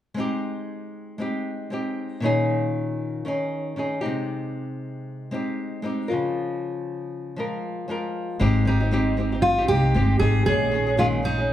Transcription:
0.14 nylon-string guitar G#3 C4 D#4
0.20 nylon-string guitar G4
1.18 nylon-string guitar G#3 C4 D#4 G4
1.70 nylon-string guitar G#3 C4 D#4 G4
2.20 nylon-string guitar A#2 D#3 C#4 D#4
2.25 nylon-string guitar G#4
3.25 nylon-string guitar D#3 C#4 D#4 G#4
3.76 nylon-string guitar D#3 C#4 D#4 G#4
4.01 nylon-string guitar G#3 C4 D#4 G4
4.06 nylon-string guitar C3
5.31 nylon-string guitar G#3 C4 D#4 G4
5.82 nylon-string guitar G#3 C4 D#4 G4
6.08 nylon-string guitar F3 G#3 F4 A#4
6.13 nylon-string guitar C#3
7.36 nylon-string guitar F3 G#3 F4 A#4
7.88 nylon-string guitar F3 G#3 F4 A#4
8.39 upright bass G#1, nylon-string guitar G#3 C4 D#4 G4
8.65 nylon-string guitar G#3 C4 D#4 G4, steel-string acoustic guitar D#4
8.80 nylon-string guitar C4 D#4 G4
8.91 nylon-string guitar G#3 C4 D#4 G4
9.17 nylon-string guitar G#3 C4 D#4 G4
9.32 nylon-string guitar C4 D#4 G4
9.42 steel-string acoustic guitar F4
9.58 nylon-string guitar C4 D#4 G4
9.68 upright bass C2, nylon-string guitar G#3 C4 D#4 G4, steel-string acoustic guitar G4
9.94 upright bass G1, nylon-string guitar G#3 C4 D#4 G4
10.19 upright bass G#1, nylon-string guitar G#3 C4 D#4 G4, steel-string acoustic guitar G#4
10.46 upright bass A#1, nylon-string guitar A#2 D#3 G#3 C#4 G#4, steel-string acoustic guitar G#4
10.71 nylon-string guitar D#3 G#3 C#4 G#4
10.87 nylon-string guitar G#3 C#4 G#4
10.97 nylon-string guitar A#2 D#3 G#3 C#4 G#4, steel-string acoustic guitar F4
11.23 nylon-string guitar D#3 G#3 C#4 G#4, steel-string acoustic guitar D#4
11.38 nylon-string guitar G#3 C#4 G#4

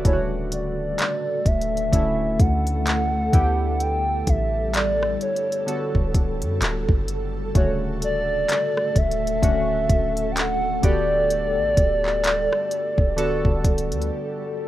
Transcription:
Already playing: synth keys B4 D5
0.05 808-style bass D1, synth keys C#3 D3 A3 E4, ambient pad A3 A4, soft synth lead C#5, kick, closed hi-hat
0.13 synth keys F#4
0.52 soft synth lead D5, closed hi-hat
0.99 clap, closed hi-hat
1.46 808-style bass D1, soft synth lead E5, kick, closed hi-hat
1.61 closed hi-hat
1.77 closed hi-hat
1.92 808-style bass D1, synth keys D3 A3 C#4 E4, kick, closed hi-hat
2.39 808-style bass D2, soft synth lead F#5, kick, closed hi-hat
2.67 closed hi-hat
2.87 clap, closed hi-hat
3.32 808-style bass D2, synth keys D3 B3 E4 G4, ambient pad G3, kick, closed hi-hat
3.80 soft synth lead G5, closed hi-hat
4.27 808-style bass A1, soft synth lead E5, kick, closed hi-hat
4.74 soft synth lead D5, clap, closed hi-hat
5.03 cross-stick
5.21 soft synth lead C#5, closed hi-hat
5.36 closed hi-hat
5.52 closed hi-hat
5.66 synth keys D3 B3 F#4 A4, closed hi-hat
5.95 808-style bass D1, kick
6.14 kick, closed hi-hat
6.42 808-style bass F#2, closed hi-hat
6.61 808-style bass D1, clap, closed hi-hat
6.89 808-style bass F#1, kick
7.08 closed hi-hat
7.55 808-style bass D1, synth keys C#3 D3 A3 F#4, ambient pad A3, soft synth lead C#5, kick, closed hi-hat
8.02 soft synth lead D5, closed hi-hat
8.49 clap, closed hi-hat
8.77 cross-stick
8.96 808-style bass D1, soft synth lead E5, kick, closed hi-hat
9.11 closed hi-hat
9.27 closed hi-hat
9.42 808-style bass D1, synth keys D3 A3 C#4 F#4, kick, closed hi-hat
9.89 808-style bass D1, kick, closed hi-hat
10.17 closed hi-hat
10.32 soft synth lead G5
10.37 soft synth lead F#5, clap, closed hi-hat
10.82 808-style bass D1, synth keys D3 B3 F#4 G4, ambient pad G3, soft synth lead D5, kick, closed hi-hat
11.30 closed hi-hat
11.57 808-style bass A1
11.77 808-style bass D1, kick, closed hi-hat
12.06 clap
12.24 clap, closed hi-hat
12.53 cross-stick
12.71 closed hi-hat
12.98 808-style bass D1, kick
13.17 synth keys D3 B3 F#4 A4, closed hi-hat
13.45 808-style bass D1, kick
13.64 kick, closed hi-hat
13.78 closed hi-hat
13.92 808-style bass D2, closed hi-hat
14.02 closed hi-hat

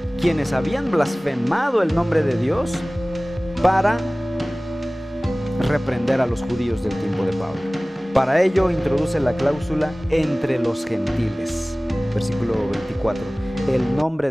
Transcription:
Already playing: upright bass E1, vibraphone G3 C4 B4
0.03 kick
0.22 upright bass A1, vibraphone G3 C#4, ride
0.27 vibraphone A#4
0.46 snare
0.65 ride
0.87 snare
1.05 snare, ride
1.28 snare
1.47 ride
1.89 upright bass A1, vibraphone F3 E4 C5, kick, ride
2.12 snare
2.31 ride
2.54 upright bass E1
2.73 snare, ride
2.95 kick
3.15 ride
3.37 kick
3.55 upright bass A1, vibraphone B3 E4 D5, ride
3.99 ride
4.40 snare, ride
4.82 ride
5.23 upright bass A1, vibraphone G3 C4 B4, kick, ride
5.46 ride
5.66 ride
5.88 upright bass E1, snare
6.08 snare, ride
6.29 kick
6.50 ride
6.71 kick
6.89 upright bass A1, vibraphone G3 C#4 A#4, ride
7.13 snare
7.32 ride
7.54 snare
7.73 snare, ride
7.96 snare
8.15 ride
8.56 upright bass A1, vibraphone F3 E4, kick, ride
8.60 vibraphone C5
8.79 snare
8.98 ride
9.20 upright bass E1
9.39 snare, ride
9.62 kick
9.81 ride
10.03 kick
10.23 vibraphone B3 E4, ride
10.27 vibraphone D5
10.64 ride
11.07 upright bass A1, snare, ride
11.49 upright bass E1, ride
11.90 upright bass A1, string section C3 G3, vibraphone G3 C4 B4, kick, ride
12.12 ride
12.32 ride
12.54 upright bass E1, snare
12.74 snare, ride
12.95 kick
13.16 ride
13.37 kick
13.55 upright bass A1, string section C#3, vibraphone G3 C#4 A#4, ride
13.80 snare

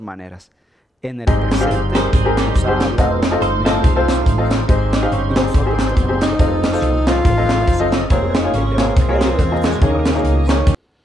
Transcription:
1.27 fingered electric bass G#1, upright piano G#2 C4 G4 G#4 D#5, tonewheel organ G3 D#4 G4 C5, kick, closed hi-hat
1.51 snare, closed hi-hat
1.60 upright piano C4 G4 G#4 F5
1.71 fingered electric bass G1, closed hi-hat
1.94 upright piano C4 G4 G#4 A#4, clean electric guitar D#4 C5, snare, closed hi-hat
2.13 fingered electric bass G#1, clean electric guitar C4 G#4, kick, closed hi-hat
2.25 upright piano C4 G4 G#4 A#4
2.37 clean electric guitar G3 D#4, snare, closed hi-hat
2.56 fingered electric bass F#1, kick, closed hi-hat
2.67 upright piano C4 G4 G#4 C5
2.80 snare, closed hi-hat
2.98 fingered electric bass F1, tonewheel organ A3 D#4 F4 C5, upright piano C4 F4 A4 D#5, kick, closed hi-hat
3.22 snare, closed hi-hat
3.31 upright piano C4 F4 A4 D#5
3.41 fingered electric bass G1, clean electric guitar D#4 C5, closed hi-hat
3.65 upright piano C4 F4 A4 D#5, clean electric guitar C4 A4, snare, closed hi-hat
3.83 fingered electric bass C2, clean electric guitar A3 F4, kick, closed hi-hat
3.96 upright piano C4 F4 A4 C5
4.08 snare, closed hi-hat
4.26 fingered electric bass A1, kick, closed hi-hat
4.38 upright piano C4 F4 A4 D#5
4.51 snare, closed hi-hat
4.68 fingered electric bass G#1, upright piano G#2 C4 G4 G#4 D#5, tonewheel organ G#3 D#4 G4 C5, tenor saxophone C4, kick, closed hi-hat
4.93 tenor saxophone D#4, snare, closed hi-hat
5.02 upright piano C4 G4 G#4 F5
5.12 fingered electric bass G1, tenor saxophone C#4, closed hi-hat
5.26 tenor saxophone C#4
5.36 upright piano C4 G4 G#4 C5, tenor saxophone C4, snare, closed hi-hat
5.54 fingered electric bass G#1, kick, closed hi-hat
5.65 upright piano C4 G4 G#4 C5
5.79 snare, closed hi-hat
5.97 fingered electric bass F#1, kick, closed hi-hat
6.08 upright piano C4 G4 G#4 C5
6.21 tenor saxophone D#4, snare, closed hi-hat
6.39 fingered electric bass F1, tonewheel organ F3 C4 D#4 A4, upright piano C4 F4 A4 D#5, tenor saxophone D#4, kick, closed hi-hat
6.63 snare, closed hi-hat
6.73 upright piano C4 F4 A4 C5
6.82 fingered electric bass C2, closed hi-hat
7.07 upright piano C4 F4 A4 D#5, tenor saxophone F4, snare, closed hi-hat
7.25 fingered electric bass A1, kick, closed hi-hat
7.37 upright piano C4 F4 A4 D#5
7.49 snare, closed hi-hat
7.67 fingered electric bass F#1, tonewheel organ C5, kick, closed hi-hat
7.79 upright piano C4 F4 A4 D#5
7.92 tonewheel organ D#5, snare, closed hi-hat
8.10 fingered electric bass F1, tonewheel organ G#3 A#3 F4 G#4, upright piano A#3 F4 G#4 C#5, tenor saxophone C4, kick, closed hi-hat
8.34 tenor saxophone D#4, snare, closed hi-hat
8.44 upright piano A#3 F4 G#4 C#5
8.54 fingered electric bass G#1, tenor saxophone C#4, closed hi-hat
8.78 upright piano A#3 F4 G#4 C#5, tenor saxophone C4, snare, closed hi-hat
8.97 fingered electric bass C2, kick, closed hi-hat
9.08 upright piano A#3 F4 G#4 C#5
9.21 snare, closed hi-hat
9.39 fingered electric bass E2, kick, closed hi-hat
9.51 upright piano A#3 F4 G#4 D#5
9.64 tenor saxophone G#3, snare, closed hi-hat
9.81 fingered electric bass D#2, tonewheel organ D#3 A#3 C#4 G4, upright piano D#3 A#3 D#4 G#4 C#5, tenor saxophone A#3, kick, closed hi-hat
9.86 tonewheel organ G#4
10.05 snare, closed hi-hat
10.14 upright piano A#3 D#4 G#4 C#5
10.24 fingered electric bass C#2, closed hi-hat
10.48 upright piano A#3 D#4 G#4 C#5, tenor saxophone C#4, snare, closed hi-hat
10.66 fingered electric bass D#2, upright piano D#3, tonewheel organ D#3 A#3 C#4 G4, kick, closed hi-hat

